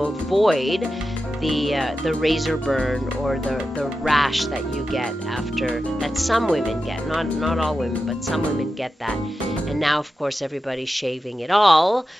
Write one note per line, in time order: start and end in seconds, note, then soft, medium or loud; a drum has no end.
0.00 0.16 D#2 medium
0.00 0.48 A#3 medium
0.00 0.49 C4 medium
0.00 high bongo soft
0.00 high conga soft
0.00 maracas medium
0.04 0.37 C4 medium
0.04 0.49 G4 medium
0.19 0.95 D#2 medium
0.19 high bongo soft
0.19 low bongo medium
0.19 high conga medium
0.19 high timbale medium
0.19 low timbale soft
0.19 maracas medium
0.35 1.48 A#3 medium
0.35 high conga medium
0.35 maracas soft
0.52 high bongo medium
0.52 high conga soft
0.52 high timbale medium
0.52 maracas medium
0.67 0.79 F#3 medium
0.67 0.79 C#4 medium
0.67 0.80 F4 medium
0.67 high bongo soft
0.67 high conga soft
0.83 1.12 F#3 medium
0.83 1.12 C#4 medium
0.83 1.13 F4 medium
0.83 high bongo medium
0.83 high conga medium
0.83 high timbale medium
0.83 maracas medium
1.00 1.45 G#1 medium
1.00 high bongo soft
1.00 high conga soft
1.00 high timbale medium
1.00 maracas soft
1.16 high bongo medium
1.16 high conga soft
1.16 maracas medium
1.24 1.36 A#3 medium
1.24 1.36 C4 medium
1.24 1.37 F#4 medium
1.32 high bongo soft
1.32 high conga soft
1.32 high timbale medium
1.40 1.57 A#3 medium
1.40 1.58 C4 medium
1.40 1.58 F#4 medium
1.45 2.24 C#2 medium
1.45 1.49 C4 medium
1.45 high conga medium
1.45 maracas medium
1.49 1.64 C#4 medium
1.49 high bongo soft
1.49 low bongo medium
1.49 high timbale medium
1.49 low timbale medium
1.64 1.76 A#3 medium
1.64 1.76 C4 medium
1.64 1.82 D#4 medium
1.64 1.77 F#4 medium
1.64 high conga medium
1.64 maracas soft
1.80 1.98 A#3 medium
1.80 1.98 C#4 medium
1.80 1.98 D#4 medium
1.80 1.99 F4 medium
1.80 high bongo medium
1.80 maracas medium
1.97 2.31 D#4 loud
1.97 high bongo soft
1.97 high conga soft
1.97 high timbale medium
1.97 maracas medium
2.04 2.22 A#3 medium
2.04 2.22 D#4 medium
2.04 2.23 G4 medium
2.13 high bongo medium
2.13 high conga loud
2.13 maracas medium
2.29 2.74 G#1 medium
2.29 2.52 A#3 medium
2.29 2.52 D#4 medium
2.29 2.46 F4 medium
2.29 2.53 F4 medium
2.29 high bongo soft
2.29 high conga soft
2.29 high timbale medium
2.29 maracas soft
2.46 2.54 F4 medium
2.46 high bongo medium
2.46 high conga soft
2.46 high timbale medium
2.46 maracas medium
2.61 3.07 A#3 medium
2.61 2.95 C#4 medium
2.61 3.07 D#4 medium
2.61 3.08 F4 medium
2.61 high bongo soft
2.61 high conga soft
2.61 maracas medium
2.78 3.53 G1 medium
2.78 high bongo soft
2.78 low bongo medium
2.78 high conga medium
2.78 high timbale soft
2.78 maracas medium
2.94 4.11 B3 medium
2.94 high conga medium
2.94 maracas soft
3.11 high bongo medium
3.11 high conga soft
3.11 high timbale medium
3.11 maracas medium
3.26 3.38 A3 medium
3.26 3.38 B3 medium
3.26 3.38 F4 medium
3.26 high bongo soft
3.26 high conga soft
3.42 3.71 A3 medium
3.42 3.71 B3 medium
3.42 3.72 G4 medium
3.42 high bongo medium
3.42 high conga medium
3.42 high timbale medium
3.42 maracas medium
3.59 4.04 D2 medium
3.59 high bongo soft
3.59 high conga soft
3.59 high timbale medium
3.59 maracas soft
3.75 high bongo medium
3.75 high conga soft
3.75 maracas medium
3.83 3.94 A3 medium
3.83 3.95 B3 medium
3.83 3.95 F4 medium
3.92 high bongo soft
3.92 high conga soft
3.92 high timbale medium
3.99 4.16 A3 medium
3.99 4.17 B3 medium
3.99 4.17 F4 medium
4.08 4.83 C2 medium
4.08 4.41 G4 medium
4.08 high bongo soft
4.08 low bongo medium
4.08 high conga medium
4.08 high timbale medium
4.08 maracas medium
4.23 4.35 A3 medium
4.23 4.35 B3 medium
4.23 4.36 D4 medium
4.23 maracas soft
4.39 4.56 G3 medium
4.39 4.57 A#3 medium
4.39 4.57 D#4 medium
4.39 4.55 F4 medium
4.39 high bongo medium
4.39 high conga soft
4.39 maracas medium
4.55 4.73 F4 medium
4.55 high bongo soft
4.55 high conga soft
4.55 high timbale medium
4.55 maracas medium
4.63 4.80 G3 medium
4.63 4.81 A#3 medium
4.63 4.81 D#4 medium
4.72 4.89 D#4 medium
4.72 high bongo soft
4.72 high conga medium
4.72 maracas medium
4.87 5.33 G2 loud
4.87 5.11 G3 medium
4.87 5.11 A#3 medium
4.87 5.12 D#4 medium
4.87 5.55 F4 loud
4.87 high bongo soft
4.87 high conga soft
4.87 high timbale medium
4.87 maracas soft
5.04 high bongo medium
5.04 high conga soft
5.04 high timbale medium
5.04 maracas medium
5.20 5.65 G3 medium
5.20 5.66 A#3 medium
5.20 5.66 D#4 medium
5.20 high bongo soft
5.20 high conga soft
5.20 maracas soft
5.36 6.12 A#1 medium
5.36 high bongo soft
5.36 low bongo medium
5.36 high conga medium
5.36 high timbale medium
5.36 low timbale medium
5.36 maracas medium
5.53 5.86 D#4 medium
5.53 high conga medium
5.53 maracas soft
5.68 high bongo medium
5.68 high conga soft
5.68 high timbale medium
5.68 maracas medium
5.84 5.96 G#3 medium
5.84 5.96 C4 medium
5.84 5.96 C#4 medium
5.84 6.19 C#4 medium
5.84 5.97 D#4 medium
5.84 high bongo soft
5.84 high conga soft
5.84 maracas medium
6.00 6.29 G#3 medium
6.00 6.29 C4 medium
6.00 6.29 C#4 medium
6.00 6.30 D#4 medium
6.00 high bongo medium
6.00 high conga medium
6.00 high timbale medium
6.00 maracas medium
6.16 6.62 D#2 loud
6.16 6.63 E4 medium
6.16 high bongo soft
6.16 high conga soft
6.16 high timbale medium
6.16 maracas soft
6.33 high bongo medium
6.33 high conga soft
6.33 maracas medium
6.40 6.52 G3 medium
6.40 6.53 C#4 medium
6.40 6.53 E4 medium
6.49 high bongo soft
6.49 high conga soft
6.49 high timbale medium
6.49 maracas medium
6.56 6.74 G3 medium
6.56 6.75 C#4 medium
6.56 6.75 E4 loud
6.65 7.41 G#1 medium
6.65 high bongo soft
6.65 low bongo medium
6.65 high conga medium
6.65 high timbale medium
6.65 maracas medium
6.81 6.93 G3 medium
6.81 7.12 C4 medium
6.81 6.93 C#4 medium
6.81 6.94 E4 medium
6.81 maracas soft
6.97 7.15 G3 medium
6.97 7.15 A#3 medium
6.97 7.15 C4 medium
6.97 high bongo medium
6.97 high conga soft
6.97 maracas medium
7.14 7.48 A#3 medium
7.14 high bongo soft
7.14 high conga soft
7.14 high timbale loud
7.21 7.39 G3 medium
7.21 7.39 A#3 medium
7.21 7.40 D#4 medium
7.30 high bongo medium
7.30 high conga medium
7.30 maracas medium
7.45 7.92 D#2 medium
7.45 7.69 G3 medium
7.45 7.69 A#3 medium
7.45 7.70 C4 medium
7.45 7.64 C4 medium
7.45 high bongo soft
7.45 high conga soft
7.45 high timbale medium
7.45 maracas soft
7.63 7.79 G#3 medium
7.63 high bongo medium
7.63 high conga soft
7.63 high timbale medium
7.63 maracas medium
7.79 8.24 G3 medium
7.79 8.24 A#3 medium
7.79 8.13 A#3 medium
7.79 8.25 C4 medium
7.79 high bongo soft
7.79 high conga soft
7.95 8.25 G#1 medium
7.95 high bongo soft
7.95 low bongo medium
7.95 high conga medium
7.95 high timbale medium
7.95 low timbale medium
7.95 maracas medium
8.12 8.27 C4 medium
8.12 high conga medium
8.12 maracas soft
8.27 8.39 G#1 loud
8.27 8.37 G3 loud
8.27 8.38 G#3 loud
8.27 8.38 G#3 medium
8.27 8.38 C4 loud
8.27 8.38 C4 medium
8.27 8.38 D#4 medium
8.27 high bongo medium
8.27 high conga medium
8.27 high timbale medium
8.27 maracas loud
8.43 8.55 G#1 medium
8.43 8.54 G3 medium
8.43 8.54 G#3 medium
8.43 8.55 G#3 medium
8.43 8.54 C4 medium
8.43 8.55 C4 loud
8.43 8.55 D#4 medium
8.43 high bongo loud
8.43 high conga medium
8.43 high timbale loud
8.43 maracas loud
9.08 9.20 G#1 medium
9.08 9.18 G3 medium
9.08 9.18 G#3 medium
9.08 9.19 G#3 medium
9.08 9.18 C4 medium
9.08 9.19 C4 medium
9.08 9.18 D#4 medium
9.08 high bongo medium
9.08 high conga medium
9.08 high timbale medium
9.08 maracas medium
9.40 9.53 G#1 medium
9.40 9.51 G3 medium
9.40 9.51 G#3 medium
9.40 9.51 C4 medium
9.40 9.51 D#4 medium
9.40 high bongo medium
9.40 high conga medium
9.40 high timbale loud
9.40 maracas loud
9.56 9.72 G#1 medium
9.56 9.72 G3 medium
9.56 9.72 A#3 medium
9.56 9.72 C4 medium
9.56 9.72 G#4 medium
9.56 low bongo loud
9.56 low conga loud
9.56 low timbale medium
9.56 maracas loud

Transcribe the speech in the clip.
avoid the uh, the razor burn or the the rash that you get after that some women get not not all women but some women get that and now of course everybody's shaving it all